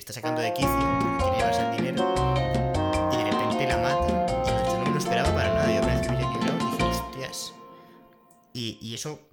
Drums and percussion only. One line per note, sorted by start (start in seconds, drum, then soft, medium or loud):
0.62 high bongo medium
0.62 high conga soft
0.62 claves medium
0.62 maracas medium
0.81 high conga soft
0.81 maracas soft
1.01 high bongo soft
1.01 high conga medium
1.01 maracas soft
1.20 high conga soft
1.20 maracas medium
1.39 high bongo medium
1.39 high conga soft
1.39 claves medium
1.39 maracas medium
1.59 high conga soft
1.59 maracas soft
1.78 high bongo medium
1.78 low bongo medium
1.78 high conga medium
1.78 claves medium
1.78 maracas soft
1.97 high conga medium
1.97 maracas medium
2.17 high bongo medium
2.17 high conga soft
2.17 maracas medium
2.35 high bongo soft
2.35 high conga soft
2.35 claves medium
2.35 maracas soft
2.54 high bongo medium
2.54 high conga medium
2.54 maracas soft
2.73 high bongo soft
2.73 high conga soft
2.73 maracas medium
2.93 high bongo medium
2.93 high conga soft
2.93 claves medium
2.93 maracas medium
3.12 high conga soft
3.12 maracas soft
3.31 high bongo medium
3.31 low bongo medium
3.31 high conga medium
3.31 maracas soft
3.50 high bongo soft
3.50 high conga medium
3.50 maracas medium
3.70 high bongo medium
3.70 high conga soft
3.70 claves medium
3.70 maracas medium
3.89 high conga soft
3.89 maracas soft
4.08 high bongo medium
4.08 high conga medium
4.08 maracas soft
4.28 high conga soft
4.28 maracas medium
4.48 high bongo medium
4.48 high conga soft
4.48 claves medium
4.48 maracas medium
4.67 high conga soft
4.67 maracas soft
4.86 high bongo medium
4.86 low bongo medium
4.86 high conga medium
4.86 claves medium
4.86 maracas soft
5.06 maracas medium
5.25 high bongo medium
5.25 high conga soft
5.25 maracas medium
5.44 high bongo soft
5.44 high conga soft
5.44 claves medium
5.44 maracas soft
5.63 high bongo medium
5.63 high conga medium
5.63 maracas soft
5.82 high bongo loud
5.82 maracas medium
5.95 high bongo medium
6.02 high conga soft
6.02 claves medium
6.02 maracas medium
6.09 high bongo medium
6.21 low bongo medium
6.21 high conga soft
6.21 maracas soft
6.35 low bongo medium
6.42 high conga medium
6.42 maracas soft
6.48 low bongo medium
6.60 low bongo medium
6.60 high conga medium
6.60 maracas medium
6.73 low bongo medium
6.79 low bongo medium
6.79 low conga loud
6.79 claves medium
6.79 maracas medium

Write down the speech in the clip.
está sacando de quicio porque quiere llevarse el dinero. y de repente la mata y no, yo no me lo esperaba para nada. Yo la primera vez que vi Jackie Brown dije, hostias. Y, eso